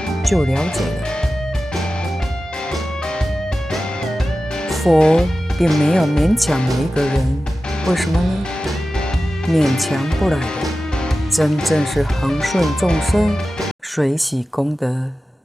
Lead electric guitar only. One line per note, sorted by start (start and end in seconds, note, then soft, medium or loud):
0.00 0.21 G5 medium
0.24 0.75 F5 medium
0.74 1.03 D5 medium
1.04 1.54 D#5 medium
1.54 1.73 D5 medium
1.72 2.20 G5 medium
2.20 2.72 F5 medium
2.72 3.03 C#5 medium
3.03 3.52 D#5 loud
3.53 3.69 C#5 medium
3.71 4.17 F5 medium
4.21 4.66 D5 medium
4.69 5.01 A#4 medium
5.02 5.07 G#4 medium
5.18 7.61 A#4 medium
8.66 9.61 G4 loud
9.65 9.80 D4 medium
9.83 9.97 F4 medium
9.99 10.13 D#4 medium
10.14 11.58 D#4 medium
12.13 12.29 C5 loud
12.29 12.44 D5 medium
12.45 12.63 A#4 medium
12.63 12.77 C5 loud
12.80 12.94 D5 loud
12.96 13.10 A#4 medium
13.13 13.28 C5 medium
13.28 13.42 D5 medium
13.45 13.59 A#4 medium
13.62 13.71 A#4 medium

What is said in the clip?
就了解了。佛并没有勉强每一个人，为什么呢？勉强不来的，真正是恒顺众生，随喜功德。